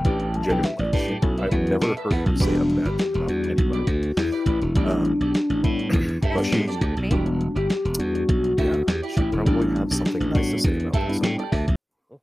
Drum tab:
CC |----------------|x---------------|----------------|----------------|
HH |xxxxxxxxxxxxxxox|xxxxxxxxxxxxxxxx|xxxxxxxxxxxxxxxx|xxxxxxxxxxxxxxxx|
SD |----o-------o---|----o-------o---|----o-------o---|----o-------o---|
BD |o-----o-o-o---oo|o-------o-o---o-|o-----o-o-o---o-|o-------o-o---o-|

CC |----------------|
HH |xxxxxxxxxxxxxxox|
SD |----o-------o---|
BD |o-----o-o-o---oo|